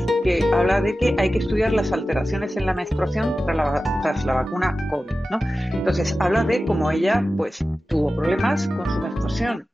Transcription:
Already playing: G3 C4 D4 F4 A#4
0.08 A#4
0.25 A#1
0.39 G#1 G#3 C4 D#4 G4 A#4
0.71 G#1
1.01 D2 F#3 C4 D4 F4 A#4
1.18 C2
1.33 A#1
1.50 G#1
1.65 G1 G3 B3 D4 F#4 A4
2.12 B1
2.59 G1
2.77 G#4
2.91 D2 A4
3.07 B4
3.23 G3 B3 D4 F#4 A4 D5
3.38 F#1 C#5
3.55 B4
3.65 D5
3.77 F#5
3.85 E1 G3 D4 E4 F#4 B4 A5
4.03 G5
4.16 E1 F#5
4.33 B4
4.47 D5
4.63 G1 F#5
4.79 G5
4.95 B4
5.08 E1 D5
5.25 F#5
5.41 B1 G5
5.58 F#5
5.71 G3 D4 E4 F#4 B4 E5
5.88 D2 D5
6.05 C#5
6.23 B4
6.35 D#2 G3 C4 D#4 F4 A4 A#4
6.52 G#4
6.67 D#2 G4
6.85 A#4
7.14 G2
7.60 D#2
7.91 A#1
8.08 A#4
8.24 G3 C4 D#4 F4 A#4 D#5
8.39 G2 G5
8.56 F5
8.71 D#5
8.85 A1 G3 B3 D4 E4 A4 D5
9.02 C5
9.16 A1 C#5
9.32 E4
9.49 G4

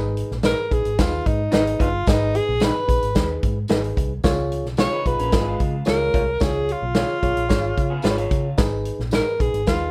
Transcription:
Already playing: G#1 G#2 D#4 G#4 B4
0.17 closed hi-hat
0.31 A#1, snare
0.43 D#4 G#4 A#4 B4 D#5, snare, closed hi-hat, tambourine
0.71 A#1 D#4 G#4 B4, kick, closed hi-hat
0.85 G#1, closed hi-hat
0.98 D#2 D#4 F4 G#4 B4, kick, snare, closed hi-hat, tambourine
1.26 G#2 D#4, kick, closed hi-hat
1.52 G#1 D#4 G#4 B4 D#5, snare, closed hi-hat, tambourine
1.67 closed hi-hat
1.80 G1 D#4 F4 G#4 B4 D#5, kick, closed hi-hat
2.07 G#1 G#2 D#4 G#4 A#4, kick, snare, closed hi-hat, tambourine
2.14 B4
2.35 G#4, closed hi-hat
2.49 A#1
2.60 D#4 G#4 B4 D#5, snare, closed hi-hat, tambourine
2.88 A#1 D#4 G#4 B4, kick, closed hi-hat
3.02 G#1, closed hi-hat
3.15 D#2 D#4 G#4 B4, kick, snare, closed hi-hat, tambourine
3.43 G#2, kick, closed hi-hat
3.68 G#1 D#4 G#4 B4 D#5, snare, closed hi-hat, tambourine
3.84 closed hi-hat
3.97 C2, kick, closed hi-hat
4.24 C#2 C#3 F4 G#4 C#5, kick, snare, closed hi-hat, tambourine
4.52 closed hi-hat
4.65 B1, snare
4.77 F4 G#4 C#5 F5, snare, closed hi-hat, tambourine
4.92 D#4 B4
5.06 B1 F4 G#4 B4, kick, closed hi-hat
5.19 A#1 C#4 A#4, closed hi-hat
5.32 G#1 B3 F4 G#4 D#5, kick, snare, closed hi-hat, tambourine
5.46 G#3 F4
5.60 C#3, kick, closed hi-hat
5.85 C#2 F4 G#4 C#5 F5, snare, closed hi-hat, tambourine
5.89 A#4
6.14 C2 F4 G#4 C#5 F5, kick, closed hi-hat
6.40 C#2 C#3 F4 G#4 C#5, kick, snare, closed hi-hat, tambourine
6.69 F4, closed hi-hat
6.82 B1
6.95 F4 G#4 C#5 F5, snare, closed hi-hat, tambourine
7.23 B1 F4 G#4 C#5, kick, closed hi-hat
7.37 A#1, closed hi-hat
7.49 G#1 F4 G#4 C#5, kick, snare, closed hi-hat, tambourine
7.77 C#3, kick, closed hi-hat
7.90 B3 G#4
8.02 G#1 D#4 F4 G#4 B4 C#5 F5, snare, closed hi-hat, tambourine
8.10 C#5
8.18 F4 C#5, closed hi-hat
8.31 C#3, kick, closed hi-hat
8.58 G#1 G#2 D#4 G#4 B4, kick, snare, closed hi-hat, tambourine
8.85 closed hi-hat
8.99 A#1, snare
9.11 D#4 G#4 A#4 B4 D#5, snare, closed hi-hat, tambourine
9.40 A#1 D#4 G#4 B4, kick, closed hi-hat
9.54 G#1, closed hi-hat
9.67 D#2 D#4 F4 G#4 B4, kick, snare, closed hi-hat, tambourine

